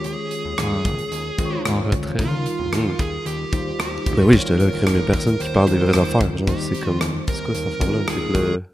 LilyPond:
<<
  \new Staff \with { instrumentName = "Lead electric guitar" } { \time 4/4 \key ees \mixolydian \tempo 4 = 112 aes'4 aes'2 r4 | f'4. aes'8 g'4 g'4 | bes'4. bes'8 c''8 c''4 r8 | g'4 r8 bes'4. aes'4 | }
  \new Staff \with { instrumentName = "Tine electric piano" } { \time 4/4 \key ees \mixolydian <aes des' f' des''>4. r4 <aes des' f' c'' des''>4. | <g ees' f' bes'>2 r8 <g ees' f' c''>4. | <g ees' f' des''>2 r8 <g ees' f' bes'>4. | <g c' ees' c''>2 r8 <g c' ees' f'>4 <aes des' f' des''>8 | }
  \new Staff \with { instrumentName = "Tine electric piano" } { \clef bass \time 4/4 \key ees \mixolydian ees4 r2. | ees4. r2 r8 | ees4. r2 r8 | ees4. r2 ees8 | }
  \new Staff \with { instrumentName = "Analog synth bass" } { \clef bass \time 4/4 \key ees \mixolydian ees,8 r16 ees,16 ees,8 ees,8 ees,8 ees,8 ees,8 d,8 | ees,8 r16 ees,16 ees,8 ees,8 ees,8 ees,8 ees,8 d,8 | ees,8 r16 ees,16 ees,8 ees,8 ees,8 ees,8 ees,8 d,8 | ees,8 r16 ees,16 ees,8 ees,8 ees,8 ees,8 ees,8 ees,8 | }
  \new DrumStaff \with { instrumentName = "Drums" } \drummode { \time 4/4 hh8 hh8 <hh ss>8 <hh bd>16 hh16 hh8 <hh bd>8 <hh ss>8 <hh bd>8 | <hh bd>8 hh8 <hh ss>8 <hh bd>8 hh8 <hh bd>8 <hh ss>8 <hh bd>8 | <hh bd>8 hh8 <hh ss>8 <hh bd>16 hh16 hh8 hh8 <hh ss>8 <hh bd>8 | <hh bd>8 hh8 <hh ss>8 <hh bd>8 hh8 <hh bd>8 <hh ss>8 <hh bd>8 | }
>>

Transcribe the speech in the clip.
en, en retrait. là. Mhm. Mais oui, j'étais là, crème. Il y a personne qui parle des vraies affaires. Genre, c'est comme. C'est quoi cette affaire-là? Fait que là.